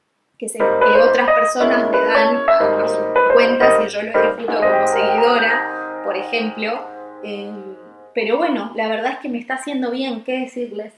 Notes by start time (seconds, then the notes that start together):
0.59 G#1 G3 A#3 C4 D#4, kick, open hi-hat
0.81 B4
0.93 C5, closed hi-hat
1.13 open hi-hat
1.26 D#5, open hi-hat
1.47 muted upright bass stroke
1.60 F#1 G#3 A#3 C#4 E4, kick, open hi-hat
1.81 kick
1.93 B4, closed hi-hat
2.13 C#5, open hi-hat
2.26 open hi-hat
2.48 E5, kick
2.60 G#1 G3 A#3 C4 D#4, kick, open hi-hat
2.72 snare
2.83 snare
2.94 closed hi-hat
3.14 B4, open hi-hat
3.26 G1 C5, open hi-hat
3.60 G#1 G3 A#3 C4 D#4 D#5, kick, open hi-hat
3.93 closed hi-hat
4.14 G3 A#3 C4 D#4, open hi-hat
4.26 mid tom
4.38 snare
4.48 G#2, snare
4.56 G#1 G#3, crash
4.60 D#5, kick
4.64 C4
4.73 G4
4.93 A#4
5.00 D#5
5.09 G5
5.18 A#5
5.28 D#6
5.38 G6
5.50 A#6